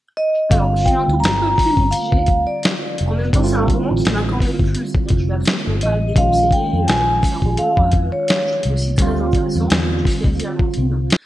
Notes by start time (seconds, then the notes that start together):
0.17 D#5
0.49 G1 D3 G3 C4 F5, kick, closed hi-hat
0.54 F4
0.85 G5, kick, closed hi-hat
1.08 D2
1.20 G1 A#5, closed hi-hat
1.25 snare
1.58 kick, open hi-hat
1.77 G1, kick
1.91 F5, muted fingered electric bass stroke, closed hi-hat
2.12 D2, kick
2.26 kick, closed hi-hat
2.47 D5
2.63 snare, closed hi-hat
2.98 F1, closed hi-hat
3.33 G1 D3 G3 C4, kick, closed hi-hat
3.38 E4
3.44 F4
3.68 kick, closed hi-hat
3.91 A1
4.05 A1, snare, closed hi-hat
4.40 kick, open hi-hat
4.59 G1, kick
4.75 closed hi-hat
4.95 muted fingered electric bass stroke, kick
5.09 F1, kick, closed hi-hat
5.45 snare, closed hi-hat
5.67 G1
5.81 A1 D#5, closed hi-hat
6.15 A#1 D#3 G#3 C#4 F5, kick, closed hi-hat
6.20 F4
6.51 G5, kick, closed hi-hat
6.73 F2
6.88 A#1 G#5, snare, closed hi-hat
7.23 kick, open hi-hat
7.42 A#1, kick
7.57 F5, closed hi-hat
7.77 F2, kick
7.92 kick, closed hi-hat
8.12 C#5
8.28 snare, closed hi-hat
8.63 C2, closed hi-hat
8.97 D2 D3 G3 C4, kick, closed hi-hat
9.02 F4
9.33 kick, closed hi-hat
9.55 E2
9.70 E2, snare, closed hi-hat
10.05 kick, open hi-hat
10.24 D2, kick
10.40 closed hi-hat
10.59 muted fingered electric bass stroke, kick
10.74 C2, closed hi-hat
11.10 snare, closed hi-hat